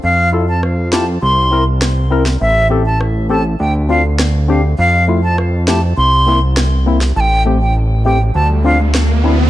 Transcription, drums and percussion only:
0.63 cross-stick
0.93 cross-stick, snare
1.82 cross-stick, snare
2.26 snare
3.01 cross-stick
4.19 cross-stick, snare
5.38 cross-stick
5.68 cross-stick, snare
6.57 cross-stick, snare
7.01 snare
8.95 cross-stick, snare

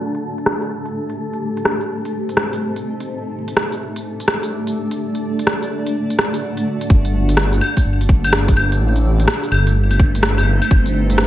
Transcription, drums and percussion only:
0.15 closed hi-hat
0.38 closed hi-hat
0.46 cross-stick
0.62 closed hi-hat
0.85 closed hi-hat
1.10 closed hi-hat
1.33 closed hi-hat
1.57 closed hi-hat
1.65 cross-stick
1.81 closed hi-hat
2.05 closed hi-hat
2.29 closed hi-hat
2.37 cross-stick
2.53 closed hi-hat
2.76 closed hi-hat
3.00 closed hi-hat
3.48 closed hi-hat
3.57 cross-stick
3.72 closed hi-hat
3.96 closed hi-hat
4.20 closed hi-hat
4.28 cross-stick
4.43 closed hi-hat
4.67 closed hi-hat
4.91 closed hi-hat
5.15 closed hi-hat
5.39 closed hi-hat
5.47 cross-stick
5.63 closed hi-hat
5.87 closed hi-hat
6.10 closed hi-hat
6.19 cross-stick
6.34 closed hi-hat
6.57 closed hi-hat
6.81 closed hi-hat
6.90 kick
7.05 closed hi-hat
7.29 closed hi-hat
7.37 cross-stick
7.53 closed hi-hat
7.61 claves
7.77 kick, closed hi-hat
8.01 closed hi-hat
8.09 kick
8.24 closed hi-hat, claves
8.33 cross-stick
8.48 kick, closed hi-hat
8.57 claves
8.72 closed hi-hat
8.96 closed hi-hat
9.20 closed hi-hat
9.28 cross-stick
9.44 closed hi-hat
9.52 claves
9.67 closed hi-hat
9.91 closed hi-hat, claves
9.99 kick
10.15 closed hi-hat
10.23 cross-stick
10.38 closed hi-hat, claves
10.62 closed hi-hat, claves
10.71 kick
10.86 closed hi-hat
11.10 closed hi-hat
11.18 cross-stick

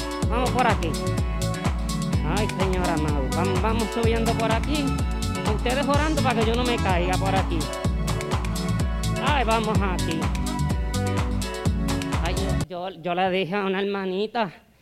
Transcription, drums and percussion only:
0.11 closed hi-hat, tambourine, maracas
0.22 kick, closed hi-hat, tambourine, maracas
0.46 clap, open hi-hat, tambourine, maracas
0.59 finger snap, closed hi-hat, tambourine, maracas
0.70 kick, clap, closed hi-hat, tambourine, maracas
0.83 finger snap, closed hi-hat, maracas
0.94 open hi-hat, tambourine, maracas
1.07 closed hi-hat, tambourine, maracas
1.17 kick, closed hi-hat, tambourine, maracas
1.42 open hi-hat, tambourine, maracas
1.54 closed hi-hat, tambourine, maracas
1.65 kick, clap, closed hi-hat, tambourine, maracas
1.79 tambourine
1.89 open hi-hat, tambourine, maracas
2.02 closed hi-hat, tambourine, maracas
2.13 kick, closed hi-hat, tambourine, maracas
2.37 open hi-hat, tambourine, maracas
2.49 finger snap, closed hi-hat, tambourine, maracas
2.60 kick, clap, closed hi-hat, tambourine, maracas
2.73 finger snap, closed hi-hat, maracas
2.84 open hi-hat, tambourine, maracas
2.97 closed hi-hat, tambourine, maracas
3.08 kick, closed hi-hat, tambourine, maracas
3.32 open hi-hat, tambourine, maracas
3.45 closed hi-hat, tambourine, maracas
3.56 kick, clap, closed hi-hat, tambourine, maracas
3.69 tambourine
3.79 open hi-hat, tambourine, maracas
3.92 closed hi-hat, tambourine, maracas
4.03 kick, closed hi-hat, tambourine, maracas
4.16 closed hi-hat, tambourine, maracas
4.26 clap, open hi-hat, tambourine, maracas
4.39 finger snap, closed hi-hat, tambourine, maracas
4.51 kick, clap, closed hi-hat, tambourine, maracas
4.63 finger snap, closed hi-hat, tambourine, maracas
4.75 open hi-hat, tambourine, maracas
4.87 closed hi-hat, tambourine, maracas
4.98 kick, closed hi-hat, tambourine, maracas
5.11 closed hi-hat
5.22 open hi-hat, tambourine, maracas
5.35 closed hi-hat, tambourine, maracas
5.46 kick, clap, closed hi-hat, tambourine, maracas
5.59 closed hi-hat, tambourine, maracas
5.70 open hi-hat, tambourine, maracas
5.83 closed hi-hat, tambourine, maracas
5.94 kick, closed hi-hat, tambourine, crash, maracas
6.17 open hi-hat, tambourine, maracas
6.30 finger snap, closed hi-hat, tambourine, maracas
6.42 kick, clap, closed hi-hat, tambourine, maracas
6.54 finger snap, closed hi-hat, maracas
6.65 open hi-hat, tambourine, maracas
6.78 closed hi-hat, tambourine, maracas
6.89 kick, closed hi-hat, tambourine, maracas
7.13 open hi-hat, tambourine, maracas
7.26 closed hi-hat, tambourine, maracas
7.37 kick, clap, closed hi-hat, tambourine, maracas
7.50 tambourine
7.61 open hi-hat, tambourine, maracas
7.73 closed hi-hat, tambourine, maracas
7.84 kick, closed hi-hat, tambourine, maracas
8.08 clap, open hi-hat, tambourine, maracas
8.21 finger snap, closed hi-hat, tambourine, maracas
8.32 kick, clap, closed hi-hat, tambourine, maracas
8.45 finger snap, closed hi-hat, maracas
8.56 open hi-hat, tambourine, maracas
8.69 closed hi-hat, tambourine, maracas
8.79 kick, closed hi-hat, tambourine, maracas
9.03 open hi-hat, tambourine, maracas
9.16 closed hi-hat, tambourine, maracas
9.27 kick, clap, closed hi-hat, tambourine, maracas
9.40 tambourine
9.51 open hi-hat, tambourine, maracas
9.64 closed hi-hat, tambourine, maracas
9.75 kick, closed hi-hat, tambourine, maracas
9.99 open hi-hat, tambourine, maracas
10.11 finger snap, closed hi-hat, tambourine, maracas
10.22 kick, clap, closed hi-hat, tambourine, maracas
10.35 finger snap, closed hi-hat, maracas
10.46 open hi-hat, tambourine, maracas
10.59 closed hi-hat, tambourine, maracas
10.70 kick, closed hi-hat, tambourine, maracas
10.94 open hi-hat, tambourine, maracas
11.06 closed hi-hat, tambourine, maracas
11.18 kick, clap, closed hi-hat, tambourine, maracas
11.31 tambourine
11.42 open hi-hat, tambourine, maracas
11.54 closed hi-hat, tambourine, maracas
11.65 kick, closed hi-hat, tambourine, maracas
11.88 clap, open hi-hat, tambourine, maracas
12.02 finger snap, closed hi-hat, tambourine, maracas
12.13 kick, clap, closed hi-hat, tambourine, maracas
12.26 finger snap, closed hi-hat, maracas
12.37 kick, open hi-hat, tambourine, maracas
12.49 closed hi-hat, tambourine, maracas
12.61 kick, closed hi-hat

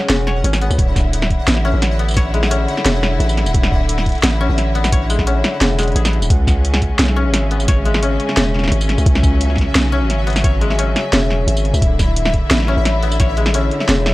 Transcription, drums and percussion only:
0.10 snare, closed hi-hat
0.27 snare
0.44 closed hi-hat
0.53 snare, tambourine
0.61 closed hi-hat
0.71 tambourine
0.79 kick, closed hi-hat
0.96 kick, snare, tambourine
1.13 closed hi-hat
1.22 snare
1.30 kick, closed hi-hat
1.48 snare, closed hi-hat
1.57 snare
1.82 snare, closed hi-hat
1.99 closed hi-hat
2.08 tambourine
2.11 tambourine
2.14 kick, snare, closed hi-hat, tambourine
2.34 closed hi-hat
2.43 snare
2.51 closed hi-hat
2.68 closed hi-hat
2.77 snare
2.86 snare, closed hi-hat
3.03 snare
3.20 closed hi-hat
3.29 tambourine
3.37 snare, closed hi-hat
3.46 tambourine
3.54 kick, closed hi-hat
3.63 snare
3.72 kick
3.89 closed hi-hat
3.98 snare
4.06 kick, closed hi-hat
4.09 closed hi-hat
4.12 closed hi-hat
4.15 closed hi-hat
4.18 closed hi-hat
4.21 snare, closed hi-hat
4.23 closed hi-hat
4.58 snare, closed hi-hat
4.75 closed hi-hat
4.84 snare, tambourine
4.92 kick, closed hi-hat
5.10 closed hi-hat, tambourine
5.18 kick, snare
5.27 closed hi-hat
5.44 snare, closed hi-hat
5.61 snare, closed hi-hat
5.79 snare, closed hi-hat, tambourine
5.83 closed hi-hat
5.88 closed hi-hat
5.92 closed hi-hat
5.96 closed hi-hat
6.05 snare, tambourine
6.13 closed hi-hat
6.22 tambourine
6.30 kick, closed hi-hat
6.47 kick, snare, tambourine
6.65 closed hi-hat
6.74 snare
6.82 kick, closed hi-hat
6.99 snare, closed hi-hat
7.08 snare
7.34 snare, closed hi-hat
7.51 closed hi-hat
7.60 tambourine
7.68 kick, snare, closed hi-hat
7.85 closed hi-hat
7.94 snare
8.03 closed hi-hat
8.20 closed hi-hat
8.29 snare
8.37 snare, closed hi-hat
8.54 snare
8.59 snare
8.64 snare
8.68 snare
8.72 closed hi-hat
8.81 tambourine
8.89 snare, closed hi-hat
8.98 tambourine
9.06 kick, closed hi-hat
9.15 snare
9.23 kick, tambourine
9.41 closed hi-hat
9.50 snare
9.56 kick, snare, closed hi-hat
9.61 snare
9.75 snare, closed hi-hat
10.10 snare, closed hi-hat
10.27 closed hi-hat
10.30 closed hi-hat
10.33 snare, closed hi-hat, tambourine
10.38 closed hi-hat
10.42 kick, closed hi-hat
10.44 closed hi-hat
10.61 closed hi-hat
10.70 snare
10.79 closed hi-hat
10.96 snare, closed hi-hat
11.13 snare, closed hi-hat
11.30 snare
11.48 closed hi-hat
11.57 tambourine
11.65 closed hi-hat
11.74 tambourine
11.82 kick, closed hi-hat
11.99 kick, snare, tambourine
12.16 closed hi-hat
12.25 snare
12.34 kick, closed hi-hat
12.51 snare, closed hi-hat
12.60 snare
12.62 snare
12.65 snare
12.67 snare
12.69 snare
12.72 snare
12.75 snare
12.85 snare, closed hi-hat
13.03 closed hi-hat
13.12 tambourine
13.20 kick, snare, closed hi-hat
13.37 closed hi-hat
13.46 snare
13.54 closed hi-hat
13.71 closed hi-hat
13.80 snare
13.89 snare, closed hi-hat
14.06 snare

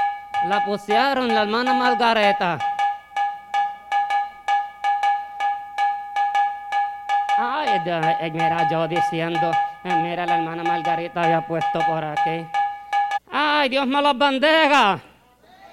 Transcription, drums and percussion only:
0.34 low agogo
0.53 low agogo
0.90 low agogo
1.29 low agogo
1.67 low agogo
1.85 low agogo
2.23 low agogo
2.60 low agogo
2.79 low agogo
3.17 low agogo
3.54 low agogo
3.92 low agogo
4.10 low agogo
4.48 low agogo
4.84 low agogo
5.03 low agogo
5.40 low agogo
5.78 low agogo
6.16 low agogo
6.35 low agogo
6.72 low agogo
7.09 low agogo
7.29 low agogo
7.67 low agogo
8.03 low agogo
8.39 low agogo
8.59 low agogo
8.96 low agogo
9.35 low agogo
9.53 low agogo
9.90 low agogo
10.28 low agogo
10.66 low agogo
10.85 low agogo
11.23 low agogo
11.61 low agogo
11.80 low agogo
12.17 low agogo
12.54 low agogo
12.93 low agogo
13.11 low agogo

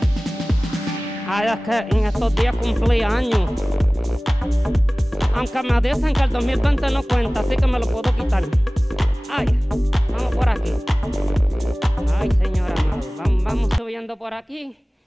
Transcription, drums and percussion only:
0.02 kick, snare, closed hi-hat, shaker
0.16 snare, closed hi-hat
0.26 snare, open hi-hat, shaker
0.40 snare, closed hi-hat, shaker
0.50 kick, snare, closed hi-hat, shaker
0.64 snare, closed hi-hat, shaker
0.73 snare, open hi-hat, shaker
0.87 snare, shaker
1.91 kick, closed hi-hat, crash, shaker
2.05 closed hi-hat, shaker
2.15 open hi-hat, shaker
2.29 closed hi-hat, shaker
2.39 kick, clap, closed hi-hat, shaker
2.53 closed hi-hat, shaker
2.62 open hi-hat, shaker
2.76 cross-stick, closed hi-hat, shaker
2.86 kick, closed hi-hat, shaker
3.00 cross-stick, closed hi-hat, shaker
3.09 open hi-hat, shaker
3.23 closed hi-hat, shaker
3.33 kick, clap, closed hi-hat, shaker
3.47 closed hi-hat, shaker
3.57 open hi-hat, shaker
3.71 closed hi-hat, shaker
3.80 kick, closed hi-hat, shaker
3.94 closed hi-hat, shaker
4.04 open hi-hat, shaker
4.18 closed hi-hat, shaker
4.27 kick, clap, closed hi-hat, shaker
4.41 closed hi-hat, shaker
4.51 open hi-hat, shaker
4.65 cross-stick, closed hi-hat, shaker
4.75 kick, closed hi-hat, shaker
4.89 cross-stick, closed hi-hat, shaker
4.98 kick, open hi-hat, shaker
5.12 cross-stick, closed hi-hat, shaker
5.22 kick, clap, closed hi-hat, shaker
5.36 closed hi-hat, shaker
5.46 open hi-hat, shaker
5.60 closed hi-hat, shaker
5.69 kick, closed hi-hat, shaker
5.83 closed hi-hat, shaker
5.93 open hi-hat, shaker
6.07 closed hi-hat, shaker
6.16 kick, clap, closed hi-hat, shaker
6.31 closed hi-hat, shaker
6.40 open hi-hat, shaker
6.54 cross-stick, closed hi-hat, shaker
6.64 kick, closed hi-hat, shaker
6.78 cross-stick, closed hi-hat, shaker
6.87 open hi-hat, shaker
7.01 closed hi-hat, shaker
7.11 kick, clap, closed hi-hat, shaker
7.25 closed hi-hat, shaker
7.35 open hi-hat, shaker
7.49 closed hi-hat, shaker
7.58 kick, closed hi-hat, shaker
7.72 closed hi-hat, shaker
7.82 open hi-hat, shaker
7.96 closed hi-hat, shaker
8.05 kick, clap, closed hi-hat, shaker
8.20 closed hi-hat, shaker
8.29 open hi-hat, shaker
8.43 cross-stick, shaker
8.53 kick, closed hi-hat, shaker
8.67 cross-stick, closed hi-hat, shaker
8.76 kick, open hi-hat, shaker
8.90 cross-stick, closed hi-hat, shaker
9.00 kick, clap, closed hi-hat, shaker
9.14 closed hi-hat, shaker
9.24 open hi-hat, shaker
9.38 closed hi-hat, shaker
9.47 kick, closed hi-hat, shaker
9.61 closed hi-hat, shaker
9.71 open hi-hat, shaker
9.85 closed hi-hat, shaker
9.94 kick, clap, closed hi-hat, shaker
10.08 closed hi-hat, shaker
10.18 open hi-hat, shaker
10.32 cross-stick, closed hi-hat, shaker
10.42 kick, closed hi-hat, shaker
10.56 cross-stick, closed hi-hat, shaker
10.65 open hi-hat, shaker
10.79 closed hi-hat, shaker
10.89 kick, clap, closed hi-hat, shaker
11.03 closed hi-hat, shaker
11.13 open hi-hat, shaker
11.27 closed hi-hat, shaker
11.36 kick, closed hi-hat, shaker
11.50 closed hi-hat, shaker
11.60 open hi-hat, shaker
11.74 closed hi-hat, shaker
11.83 kick, clap, closed hi-hat, shaker
11.97 closed hi-hat, shaker
12.07 open hi-hat, shaker
12.21 cross-stick, closed hi-hat, shaker
12.31 kick, closed hi-hat, shaker
12.45 cross-stick, closed hi-hat, shaker
12.54 kick, open hi-hat, shaker
12.68 cross-stick, shaker
12.78 kick, clap, closed hi-hat, shaker
12.92 closed hi-hat, shaker
13.01 open hi-hat, shaker
13.15 closed hi-hat, shaker
13.25 kick, closed hi-hat, shaker
13.39 closed hi-hat, shaker
13.49 open hi-hat, shaker
13.63 closed hi-hat, shaker
13.72 kick, clap, closed hi-hat, shaker

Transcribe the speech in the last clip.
Ay, es que en estos días cumplí años. Aunque me dicen que el 2020 no cuenta, así que me lo puedo quitar. Ay, vamos por aquí. Ay, Señor amado, vamos, subiendo por aquí.